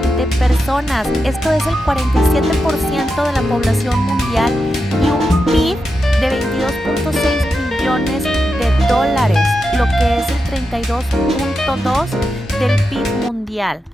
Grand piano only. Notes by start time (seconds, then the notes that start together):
Already playing: F5
0.04 D3 A3 C4 F4
1.04 D#3 A#3 C4 G4
1.34 G5
1.45 A#5
1.61 D6
1.72 D#6
1.90 D6
2.02 C6
2.15 F3 A3 D#4 G4 A5
2.54 F3 A3 D#4 G4
2.83 G5
2.99 G5
3.11 C6
3.35 D3 A#3 C4 G#4
3.94 B5
4.10 B5
4.22 D6
4.36 D#3 A#3 C4 G4
4.91 D#3 A3 C4 F4
5.02 G#5
5.06 A5
5.16 G#5
5.20 A5
5.32 D#6
5.46 D3 A#3 C4 A#4
6.30 G#3 C4 D4 F4 A#4
6.85 G#3 C4 D4 F4 A#4
7.14 G#3 C4 D4 F4 A#4
7.79 G3 C#4 D#4 F4 A#4
8.89 G#3 C4 D4 F4 A#4
11.12 G3 C#4 D#4 F4 A#4
12.12 G#3 C4 D4 F4 A#4
12.95 G#3 C4 D4 F4 A#4